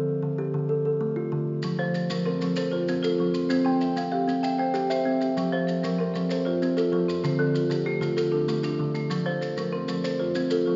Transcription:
Already playing: kalimba A4
0.23 kalimba D3
0.38 kalimba G4
0.54 kalimba D3
0.69 kalimba A4
0.85 kalimba A4
1.01 kalimba A3
1.16 kalimba F4
1.32 kalimba D3
1.63 kalimba F3, maracas
1.79 marimba F3, kalimba C5
1.94 marimba A4, maracas
2.10 kalimba F3, marimba A#4, maracas
2.26 marimba C4, kalimba A#4
2.41 kalimba F3, marimba A4, maracas
2.56 marimba A4, kalimba C5, maracas
2.72 marimba F4, kalimba C5
2.88 kalimba C4, maracas
3.03 marimba F4, kalimba A4, maracas
3.18 kalimba F3, marimba F4
3.34 marimba C4, maracas
3.49 kalimba C4, marimba C5, maracas
3.65 marimba C4, kalimba G5
3.81 marimba E5, maracas
3.96 kalimba C4, marimba F5, maracas
4.12 marimba G4, kalimba F5
4.28 kalimba C4, maracas
4.43 marimba E5, kalimba G5, maracas
4.58 marimba C5, kalimba G5
4.74 kalimba G4, maracas
4.90 marimba C5, kalimba E5, maracas
5.05 kalimba C4, marimba C5
5.21 marimba G4, maracas
5.37 kalimba F3, marimba G5, maracas
5.52 marimba F3, kalimba C5
5.67 marimba A4, maracas
5.83 kalimba F3, marimba A#4, maracas
5.99 marimba C4, kalimba A#4
6.14 kalimba F3, marimba A4, maracas
6.29 marimba A4, kalimba C5, maracas
6.45 marimba F4, kalimba C5
6.62 kalimba C4, maracas
6.77 marimba F4, kalimba A4, maracas
6.92 kalimba F3, marimba F4
7.08 marimba C4, maracas
7.24 kalimba D3, marimba C5, maracas
7.39 marimba D3, kalimba A4
7.55 marimba F4, maracas
7.70 kalimba D3, marimba G4, maracas
7.86 marimba A3, kalimba G4
8.01 kalimba D3, marimba F4, maracas
8.17 marimba F4, kalimba A4, maracas
8.31 marimba D4, kalimba A4
8.48 kalimba A3, maracas
8.63 marimba D4, kalimba F4, maracas
8.79 kalimba D3, marimba D4
8.94 marimba A3, maracas
9.10 kalimba F3, marimba A4, maracas
9.26 marimba F3, kalimba C5
9.41 marimba A4, maracas
9.57 kalimba F3, marimba A#4, maracas
9.72 marimba C4, kalimba A#4
9.88 kalimba F3, marimba A4, maracas
10.04 marimba A4, kalimba C5, maracas
10.19 marimba F4, kalimba C5
10.35 kalimba C4, maracas
10.50 marimba F4, kalimba A4, maracas
10.66 kalimba F3, marimba F4

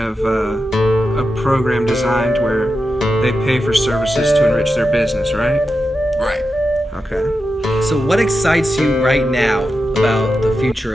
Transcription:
0.17 xiao A4
0.45 xiao G4
0.72 guzheng A2, xiao A4
1.06 xiao G4
1.34 xiao G4
1.64 xiao A4
1.88 guzheng C3
1.94 xiao C5
2.20 xiao D5
2.50 xiao A4
2.75 xiao G4
3.01 guzheng A2, xiao A4
3.33 xiao G4
3.61 xiao G4
3.66 xiao A4
3.76 xiao G4
3.91 xiao E5
4.15 guzheng D3, xiao D5
4.50 xiao C5
4.79 xiao D5
5.07 xiao C5
5.37 xiao D5
5.66 xiao C5
5.94 xiao D5
6.25 xiao C5
6.53 xiao D5
7.11 xiao A4
7.40 xiao G4
7.64 guzheng A2, xiao A4
7.87 xiao A4
7.97 xiao G4
8.55 xiao G4
8.78 guzheng C3
8.83 xiao C5
9.37 xiao A4
9.61 xiao A4
9.68 xiao G4
9.96 guzheng A2, xiao A4
10.08 xiao G4 A4
10.25 xiao C5
10.40 xiao A4
10.55 xiao G4
10.69 xiao A4

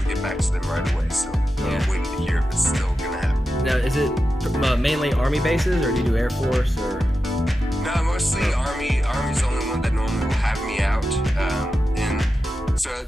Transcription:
0.05 analog polysynth B3 D4 E4 A4, closed hi-hat
0.15 fingered electric bass G2, open hi-hat
0.29 closed hi-hat
0.39 fingered electric bass G2, analog polysynth B3 D4 E4 A4, kick, closed hi-hat
0.53 muted fingered electric bass stroke, closed hi-hat
0.63 fingered electric bass G1, open hi-hat
0.76 fingered electric bass G2, analog polysynth B3 D4 E4 A4, closed hi-hat
0.87 kick, clap, closed hi-hat
1.00 fingered electric bass E2, closed hi-hat
1.10 analog polysynth B3 D4 E4 A4, open hi-hat
1.23 closed hi-hat
1.33 analog polysynth B3 D4 E4 A4, kick, closed hi-hat
1.47 muted fingered electric bass stroke, open hi-hat
1.57 fingered electric bass D2, analog polysynth B3 D4 E4 A4, open hi-hat
1.71 closed hi-hat
1.81 fingered electric bass G2, kick, clap, closed hi-hat
1.94 analog polysynth B3 D4 E4 A4, closed hi-hat
2.05 muted fingered electric bass stroke, open hi-hat
2.18 fingered electric bass E2, closed hi-hat
2.28 fingered electric bass D2, analog polysynth C4 E4 F#4 A4, kick, closed hi-hat
2.42 closed hi-hat
2.52 fingered electric bass A1, open hi-hat
2.65 fingered electric bass D2, analog polysynth C4 E4 F#4 A4, closed hi-hat
2.75 kick, clap, closed hi-hat
2.89 fingered electric bass C2, closed hi-hat
2.99 analog polysynth C4 E4 F#4 A4, open hi-hat
3.12 closed hi-hat
3.22 fingered electric bass D2, analog polysynth C4 E4 F#4 A4, kick, closed hi-hat
3.36 closed hi-hat
3.46 analog polysynth C4 E4 F#4 A4, open hi-hat
3.60 fingered electric bass C2, closed hi-hat
3.70 kick, clap, closed hi-hat
3.83 analog polysynth C4 E4 F#4 A4, closed hi-hat
3.93 fingered electric bass D2, open hi-hat
4.07 closed hi-hat
4.17 fingered electric bass D2, analog polysynth C4 E4 F#4 A4, kick, closed hi-hat
4.30 muted fingered electric bass stroke, closed hi-hat
4.41 fingered electric bass A1, open hi-hat
4.54 fingered electric bass D2, analog polysynth C4 E4 F#4 A4, closed hi-hat
4.64 kick, clap, closed hi-hat
4.78 fingered electric bass C2, closed hi-hat
4.88 analog polysynth C4 E4 F#4 A4, open hi-hat
5.01 closed hi-hat
5.11 analog polysynth C4 E4 F#4 A4, kick, closed hi-hat
5.25 muted fingered electric bass stroke, open hi-hat
5.35 fingered electric bass A1, analog polysynth C4 E4 F#4 A4, open hi-hat
5.49 closed hi-hat
5.59 fingered electric bass D2, kick, snare, clap, closed hi-hat
5.72 analog polysynth C4 E4 F#4 A4, snare, closed hi-hat
5.83 muted fingered electric bass stroke, open hi-hat
5.96 fingered electric bass C2, snare, closed hi-hat
6.06 fingered electric bass G2, analog polysynth B3 D4 E4 A4, kick, closed hi-hat
6.20 muted fingered electric bass stroke, closed hi-hat
6.30 fingered electric bass G1, open hi-hat
6.43 fingered electric bass G2, analog polysynth B3 D4 E4 A4, closed hi-hat
6.53 kick, clap, closed hi-hat
6.67 fingered electric bass E2, closed hi-hat
6.76 analog polysynth B3 D4 E4 A4, open hi-hat
6.91 closed hi-hat
7.00 fingered electric bass G2, analog polysynth B3 D4 E4 A4, kick, closed hi-hat
7.14 closed hi-hat
7.24 analog polysynth B3 D4 E4 A4, open hi-hat
7.38 fingered electric bass E2, closed hi-hat
7.48 kick, clap, closed hi-hat
7.61 analog polysynth B3 D4 E4 A4, closed hi-hat
7.72 fingered electric bass G2, open hi-hat
7.85 closed hi-hat
7.95 fingered electric bass G2, analog polysynth B3 D4 E4 A4, kick, closed hi-hat
8.09 muted fingered electric bass stroke, closed hi-hat
8.19 fingered electric bass G1, open hi-hat
8.32 fingered electric bass G2, analog polysynth B3 D4 E4 A4, closed hi-hat
8.42 kick, clap, closed hi-hat
8.56 fingered electric bass E2, closed hi-hat
8.66 analog polysynth B3 D4 E4 A4, open hi-hat
8.80 closed hi-hat
8.89 analog polysynth B3 D4 E4 A4, kick, closed hi-hat
9.03 muted fingered electric bass stroke, open hi-hat
9.13 fingered electric bass D2, analog polysynth B3 D4 E4 A4, open hi-hat
9.27 closed hi-hat
9.37 fingered electric bass G2, kick, clap, closed hi-hat
9.50 analog polysynth B3 D4 E4 A4, closed hi-hat
9.61 muted fingered electric bass stroke, open hi-hat
9.74 fingered electric bass E2, closed hi-hat
9.84 analog polysynth C4 E4 F#4 A4, kick, closed hi-hat
9.98 muted fingered electric bass stroke, closed hi-hat
10.08 fingered electric bass A1, open hi-hat
10.21 fingered electric bass D2, analog polysynth C4 E4 F#4 A4, closed hi-hat
10.31 kick, clap, closed hi-hat
10.45 fingered electric bass C2, closed hi-hat
10.55 analog polysynth C4 E4 F#4 A4, open hi-hat
10.68 closed hi-hat
10.78 fingered electric bass D2, analog polysynth C4 E4 F#4 A4, kick, closed hi-hat
10.92 closed hi-hat
11.02 analog polysynth C4 E4 F#4 A4, open hi-hat
11.16 fingered electric bass C2, closed hi-hat
11.26 fingered electric bass D2, kick, clap, closed hi-hat
11.39 analog polysynth C4 E4 F#4 A4, closed hi-hat
11.50 fingered electric bass D2, open hi-hat
11.63 closed hi-hat
11.73 fingered electric bass D2, analog polysynth C4 E4 F#4 A4, kick, closed hi-hat
11.87 muted fingered electric bass stroke, closed hi-hat
11.97 fingered electric bass A1, open hi-hat
12.10 fingered electric bass D2, analog polysynth C4 E4 F#4 A4, closed hi-hat
12.21 kick, clap, closed hi-hat
12.34 fingered electric bass C2, closed hi-hat
12.44 analog polysynth C4 E4 F#4 A4, open hi-hat
12.58 closed hi-hat
12.67 analog polysynth C4 E4 F#4 A4, kick, closed hi-hat

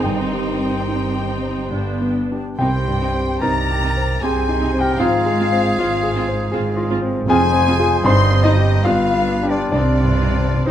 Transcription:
Already playing: french horn section D#3 C4, viola section C4 D#4
0.02 double bass section G1, timpani G2, cello section G2, grand piano G2 G4 G5, clarinet G4, oboe C5, violin section G5, flute section G5
0.33 grand piano G3
0.61 grand piano C4
0.88 grand piano D#4
1.15 grand piano G4
1.42 grand piano C5
1.71 grand piano G2, french horn section D3 B3, viola section B3 D4
2.01 grand piano B3
2.32 grand piano D4 G4
2.58 double bass section C2, grand piano C2 G4 G5, timpani C3, cello section C3, french horn section D#3 C4, viola section C4 D#4, clarinet G4, oboe C5, violin section G5, flute section G5
2.88 grand piano G2
3.01 viola section C4 D#4
3.14 grand piano C4
3.40 double bass section C2, cello section C3, viola section C4 D#4, grand piano D#4 A#4 A#5, clarinet A#4, oboe D5, violin section A#5, flute section A#5
3.71 grand piano G4
3.83 viola section C4 D#4
3.97 grand piano C5
4.21 double bass section C2, cello section C3, viola section C4 D#4, grand piano G4 G#5, clarinet G#4, oboe C5, flute section G#5, violin section G#5
4.25 grand piano G#4
4.49 grand piano D#4
4.60 viola section C4 D#4
4.74 grand piano C4, violin section G5
4.79 clarinet G4, grand piano G4 G5, oboe A#4, violin section G5, flute section G5
4.92 grand piano G5
4.97 double bass section G#1, cello section G#2, grand piano G#2 F4 F5, french horn section F3 C4, viola section C4 F4, clarinet F4, oboe G#4, flute section F5, violin section F5
5.26 grand piano G#3
5.39 viola section C4 F4
5.52 grand piano C4
5.78 double bass section G#1, cello section G#2, viola section C4 F4, grand piano F4
6.03 grand piano G#4
6.16 viola section C4 F4
6.28 grand piano C5
6.52 double bass section G#1, cello section G#2, viola section C4 F4, grand piano G#4
6.77 grand piano F4
6.91 viola section C4 F4
7.02 grand piano C4
7.27 double bass section F1, grand piano F2 G#4 G#5, cello section F2, french horn section F3 C4, viola section C4 F4, clarinet G#4, oboe C5, flute section G#5, violin section G#5
7.53 grand piano C4
7.67 viola section C4 F4
7.79 grand piano F4 G#4
8.03 double bass section G1, grand piano G2 C5 C6, cello section G2, french horn section D#3 C4, viola section C4 D#4, clarinet C5, oboe D#5, flute section C6, violin section C6
8.30 grand piano C4
8.43 viola section C4 D#4, clarinet D#4, grand piano D#4 D#5, oboe G4, flute section D#5, violin section D#5
8.57 grand piano D#4 G4
8.84 double bass section G1, grand piano G2 F4 F5, cello section G2, french horn section D3 B3, viola section B3 D4, clarinet F4, oboe B4, violin section F5, flute section F5
9.13 grand piano B3
9.29 viola section B3 D4
9.43 grand piano D4 G4
9.50 clarinet D4, grand piano D4 D5, oboe F4, violin section D5, flute section D5
9.71 grand piano C2 D4 D5, double bass section C2, cello section C3, timpani C3, french horn section D#3 C4, viola section C4 D#4, clarinet D4, oboe F4, flute section D5, violin section D5
9.82 timpani C3
10.00 grand piano G2, timpani C3
10.10 timpani C3
10.21 viola section C4 D#4
10.27 timpani C3
10.35 timpani C3, grand piano C4
10.44 timpani C3
10.54 timpani C3
10.62 timpani C3, grand piano C5
10.66 double bass section C2, grand piano C4 D#4, viola section C4, oboe D#4, violin section C5

